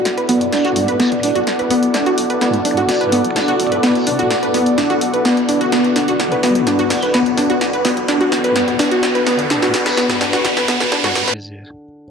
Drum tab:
HH |xxoxxxoxxxoxxxox|xxoxxxoxxxoxxxox|xxoxxxoxxxoxxxox|xxoxxxoxxxoxxxox|
SD |o---o---o---o---|o---o---o---o---|o---o---o---o---|o-o-o-o-o-o-o-o-|
T2 |--o------o------|----------o----o|--o------o------|----------o----o|

HH |xxoxxxoxxxoxxxox|xxoxxxoxxxoxxxox|
SD |o-o-o-o-o-o-o-o-|oooooooooooooooo|
T2 |--o------o------|----------o----o|